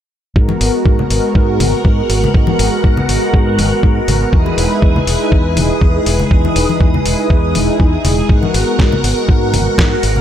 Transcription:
0.35 0.51 G#2 medium
0.35 1.07 G#3 medium
0.35 1.07 B3 medium
0.35 1.08 F#4 medium
0.35 4.29 A#4 medium
0.35 1.08 A#4 medium
0.35 4.29 F#5 medium
0.35 kick loud
0.49 high conga medium
0.61 0.69 G#1 medium
0.61 open hi-hat loud
0.86 1.01 G#2 medium
0.86 kick loud
0.99 low conga medium
1.09 1.18 G#1 medium
1.09 2.31 G#3 medium
1.09 2.31 B3 medium
1.09 2.32 F#4 medium
1.09 2.32 A#4 medium
1.09 open hi-hat medium
1.35 1.61 G#2 medium
1.35 kick loud
1.60 1.72 G#1 medium
1.60 open hi-hat medium
1.60 high conga medium
1.60 low conga medium
1.73 muted fingered electric bass stroke soft
1.85 2.00 G#2 medium
1.85 kick loud
2.09 2.25 G#1 medium
2.09 open hi-hat medium
2.24 low conga medium
2.33 2.50 G#2 medium
2.33 3.05 G#3 medium
2.33 3.06 B3 medium
2.33 3.06 F#4 medium
2.33 3.07 A#4 medium
2.33 kick loud
2.47 high conga medium
2.59 2.67 G#1 medium
2.59 open hi-hat loud
2.84 3.00 G#2 medium
2.84 kick loud
2.97 low conga medium
3.08 3.17 G#1 medium
3.08 4.30 G#3 medium
3.08 4.30 B3 medium
3.08 4.30 F#4 medium
3.08 4.31 A#4 medium
3.08 open hi-hat loud
3.34 3.60 G#2 medium
3.34 kick loud
3.58 3.71 G#1 medium
3.58 open hi-hat medium
3.58 high conga medium
3.72 muted fingered electric bass stroke soft
3.83 3.99 G#2 loud
3.83 kick loud
4.08 4.23 G#1 medium
4.08 open hi-hat loud
4.08 low conga medium
4.32 4.48 E2 medium
4.32 5.04 G#3 medium
4.32 5.04 D#4 medium
4.32 5.05 E4 medium
4.32 8.26 G#4 medium
4.32 5.05 B4 medium
4.32 8.26 D#6 medium
4.32 kick loud
4.46 high conga medium
4.58 4.65 E1 loud
4.58 open hi-hat loud
4.82 4.98 E2 medium
4.82 kick loud
4.96 low conga medium
5.06 5.15 E1 medium
5.06 6.28 G#3 medium
5.06 6.28 D#4 medium
5.06 6.28 E4 medium
5.06 6.29 B4 medium
5.06 open hi-hat loud
5.32 5.58 E2 medium
5.32 kick loud
5.57 5.69 E1 medium
5.57 open hi-hat loud
5.57 high conga medium
5.57 low conga medium
5.70 muted fingered electric bass stroke soft
5.81 5.97 E2 medium
5.81 kick loud
6.06 6.22 E1 medium
6.06 open hi-hat loud
6.20 low conga medium
6.30 6.47 E2 medium
6.30 7.02 G#3 medium
6.30 7.03 D#4 medium
6.30 7.03 E4 medium
6.30 7.03 B4 medium
6.30 kick loud
6.45 high conga medium
6.56 6.64 E1 loud
6.56 open hi-hat loud
6.69 high conga medium
6.80 6.96 E2 medium
6.80 kick loud
6.94 low conga medium
7.05 7.14 E1 medium
7.05 7.53 G#3 medium
7.05 7.53 D#4 medium
7.05 7.53 E4 medium
7.05 7.53 B4 medium
7.05 open hi-hat loud
7.30 7.57 E2 medium
7.30 kick loud
7.54 7.68 E1 medium
7.54 8.26 G#3 loud
7.54 8.27 D#4 medium
7.54 8.27 E4 medium
7.54 8.27 G#4 loud
7.54 open hi-hat loud
7.54 high conga medium
7.68 muted fingered electric bass stroke soft
7.80 7.95 E2 medium
7.80 kick loud
8.05 8.20 E1 medium
8.05 open hi-hat loud
8.05 low conga medium
8.29 8.45 G#2 medium
8.29 9.01 G#3 medium
8.29 9.01 B3 medium
8.29 9.01 F#4 medium
8.29 10.20 A#4 medium
8.29 9.02 A#4 medium
8.29 10.20 F#5 medium
8.29 kick loud
8.43 high conga medium
8.54 8.62 G#1 medium
8.54 open hi-hat medium
8.79 8.95 G#2 medium
8.79 kick loud
8.79 snare medium
8.92 low conga medium
9.03 9.12 G#1 medium
9.03 10.20 G#3 medium
9.03 10.20 B3 medium
9.03 10.20 F#4 medium
9.03 10.20 A#4 medium
9.03 open hi-hat loud
9.29 9.55 G#2 medium
9.29 kick loud
9.53 9.66 G#1 medium
9.53 open hi-hat loud
9.53 high conga medium
9.53 low conga medium
9.67 muted fingered electric bass stroke soft
9.78 9.94 G#2 medium
9.78 kick loud
9.78 snare loud
10.03 10.19 G#1 medium
10.03 open hi-hat loud
10.16 low conga medium

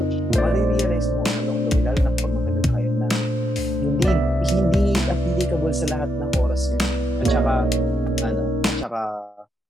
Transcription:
0.00 0.31 F2 loud
0.00 0.33 C#3 medium
0.00 0.29 C4 medium
0.00 0.33 C4 medium
0.00 0.29 D#4 medium
0.00 0.29 F4 medium
0.00 0.34 F4 medium
0.00 0.35 A#4 medium
0.00 0.31 D#5 medium
0.30 1.22 A#1 loud
0.30 3.97 A#2 medium
0.30 3.98 A3 medium
0.30 3.99 A3 medium
0.30 3.99 D4 medium
0.30 3.99 A4 medium
0.30 3.99 C5 medium
0.30 closed hi-hat medium
0.35 4.00 C5 medium
0.35 4.01 D5 medium
0.79 closed hi-hat medium
1.25 snare loud
1.25 closed hi-hat medium
1.71 1.96 A#1 loud
1.71 kick loud
1.71 closed hi-hat medium
1.97 2.45 A#1 loud
1.97 kick loud
2.18 closed hi-hat medium
2.43 2.63 F2 loud
2.64 3.58 A#2 loud
2.64 kick loud
2.64 closed hi-hat medium
3.10 snare loud
3.10 closed hi-hat medium
3.56 4.00 C2 loud
3.56 open hi-hat medium
3.99 4.71 C2 loud
3.99 7.20 C3 medium
3.99 7.21 B3 medium
3.99 7.22 B3 medium
3.99 7.22 E4 medium
3.99 7.22 B4 medium
3.99 7.22 D5 medium
3.99 kick loud
3.99 closed hi-hat medium
4.05 7.23 D5 medium
4.05 7.24 E5 medium
4.49 closed hi-hat medium
4.74 6.29 C2 loud
4.74 kick loud
4.95 snare loud
4.95 closed hi-hat medium
5.41 closed hi-hat medium
5.88 closed hi-hat medium
6.33 7.22 C2 loud
6.33 kick medium
6.33 closed hi-hat medium
6.80 snare loud
6.80 closed hi-hat medium
7.22 8.84 B1 loud
7.22 8.84 B2 medium
7.22 8.84 A#3 medium
7.22 8.84 C#4 medium
7.22 8.84 D#4 medium
7.22 8.39 G#4 medium
7.22 8.84 A#4 medium
7.22 8.84 C#5 medium
7.22 closed hi-hat medium
7.28 8.84 C#5 medium
7.28 8.84 D#5 medium
7.72 closed hi-hat medium
8.18 closed hi-hat medium
8.64 snare loud
8.64 closed hi-hat medium

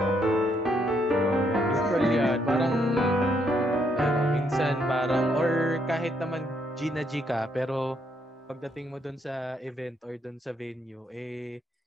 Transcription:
0.00 1.05 D#4 medium
0.00 0.21 B4 medium
0.22 0.49 A2 medium
0.22 0.49 A4 medium
0.65 0.92 B2 medium
0.65 0.86 G4 medium
0.88 1.09 A4 medium
1.10 1.38 G2 medium
1.10 1.31 D4 medium
1.10 2.93 A#4 medium
1.32 1.54 C4 medium
1.54 1.83 G#2 medium
1.54 1.76 F4 medium
1.76 1.99 D#4 medium
2.01 2.30 A#2 medium
2.01 2.30 D4 medium
2.48 2.78 C3 medium
2.48 2.71 C4 medium
2.72 2.95 A#3 medium
2.97 3.28 G2 medium
2.97 3.20 B3 medium
2.97 5.04 B4 medium
3.22 3.46 C4 medium
3.47 3.79 B2 medium
3.47 3.72 D4 medium
3.73 3.98 D#4 medium
3.99 4.32 D3 medium
3.99 4.32 F4 medium
4.52 4.86 C3 medium
4.52 4.79 G4 medium
4.80 5.07 F4 medium
5.09 8.65 C3 medium
5.09 8.68 G3 medium
5.09 8.68 C4 medium
5.09 8.64 D#4 medium
5.09 8.65 C5 medium

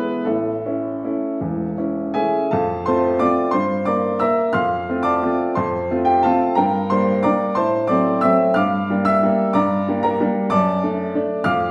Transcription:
0.00 0.22 G#3 soft
0.00 0.22 B3 medium
0.00 0.23 E4 soft
0.00 0.25 B4 medium
0.25 0.63 A1 soft
0.25 0.63 A2 medium
0.25 2.14 A4 medium
0.66 1.00 C#4 soft
0.66 1.00 E4 medium
1.04 1.37 A3 soft
1.04 1.37 C#4 soft
1.04 1.37 E4 medium
1.41 1.76 E1 soft
1.41 1.76 E2 medium
1.78 2.12 C#4 soft
1.78 2.12 E4 soft
2.14 2.49 A3 soft
2.14 2.49 C#4 soft
2.14 2.49 E4 soft
2.14 2.50 G#4 medium
2.14 2.50 E5 medium
2.14 2.52 G#5 medium
2.51 2.86 F2 medium
2.51 2.84 A4 medium
2.51 2.84 F5 medium
2.51 2.86 A5 medium
2.86 3.18 A3 medium
2.86 3.18 C4 soft
2.86 3.18 F4 medium
2.86 3.18 C5 medium
2.86 3.19 A5 medium
2.86 3.20 C6 loud
3.19 3.51 A3 medium
3.19 3.51 C4 medium
3.19 3.52 F4 medium
3.19 3.52 D5 medium
3.19 3.54 D6 loud
3.51 3.86 G2 medium
3.51 3.84 C5 medium
3.51 3.86 C6 loud
3.85 4.17 A#3 medium
3.85 4.18 A#4 medium
3.85 4.18 D5 medium
3.85 4.20 D6 medium
4.19 4.51 A#3 medium
4.19 4.52 A#4 medium
4.19 4.52 E5 medium
4.19 4.52 A#5 medium
4.19 4.54 E6 loud
4.53 4.87 F2 medium
4.53 5.01 F5 medium
4.53 5.01 C6 medium
4.53 5.04 F6 loud
4.89 5.19 A3 medium
4.89 5.19 C4 medium
4.89 5.20 F4 medium
5.03 5.52 D5 medium
5.03 5.52 A5 medium
5.03 5.55 D6 loud
5.23 5.53 A3 medium
5.23 5.53 C4 medium
5.23 5.53 F4 medium
5.55 5.89 F2 medium
5.55 6.04 C5 medium
5.55 6.04 A5 medium
5.55 6.07 C6 medium
5.91 6.22 A3 medium
5.91 6.22 C4 medium
5.91 6.22 F4 medium
6.05 6.23 G4 medium
6.05 6.23 G5 medium
6.23 6.54 A3 medium
6.23 6.55 C4 medium
6.23 6.55 F4 medium
6.23 6.55 A4 medium
6.23 6.55 F5 medium
6.23 6.57 A5 loud
6.55 6.89 G2 medium
6.55 6.88 A#4 medium
6.55 6.88 G5 medium
6.55 6.89 A#5 medium
6.90 7.21 G3 medium
6.90 7.21 A#3 medium
6.90 7.22 D4 medium
6.90 7.22 C5 medium
6.90 7.24 C6 loud
7.23 7.53 G3 medium
7.23 7.53 A#3 medium
7.23 7.54 D4 medium
7.23 7.54 D5 medium
7.23 7.54 A#5 medium
7.23 7.55 D6 loud
7.55 7.88 A2 medium
7.55 7.86 C5 medium
7.55 7.86 A5 medium
7.55 7.87 C6 loud
7.87 8.20 F#3 medium
7.87 8.20 A3 medium
7.87 8.20 C4 medium
7.87 8.20 D5 medium
7.87 8.22 D6 medium
8.21 8.53 F#3 medium
8.21 8.53 A3 medium
8.21 8.53 C4 medium
8.21 8.54 E5 medium
8.21 8.55 E6 loud
8.54 8.87 G2 medium
8.54 9.01 F5 medium
8.54 9.01 D6 medium
8.54 9.04 F6 loud
8.90 9.19 G3 medium
8.90 9.19 A#3 medium
8.90 9.19 D4 medium
9.05 9.51 E5 medium
9.05 9.54 E6 loud
9.23 9.52 G3 medium
9.23 9.52 A#3 medium
9.23 9.52 D4 medium
9.53 9.86 G2 medium
9.53 10.00 D5 medium
9.53 10.00 A#5 medium
9.53 10.03 D6 loud
9.88 10.17 G3 medium
9.88 10.18 A#3 medium
9.88 10.18 D4 medium
10.03 10.19 A#4 medium
10.03 10.20 A#5 medium
10.20 10.49 G3 medium
10.20 10.49 A#3 medium
10.20 10.49 D4 medium
10.50 10.82 F#2 medium
10.50 11.41 D5 medium
10.50 11.41 A5 medium
10.50 11.43 D6 loud
10.83 11.11 A3 medium
10.83 11.11 D4 medium
11.15 11.43 A3 medium
11.15 11.43 D4 medium
11.44 11.70 F2 medium
11.44 11.70 F5 medium
11.44 11.70 D6 medium
11.44 11.70 F6 loud

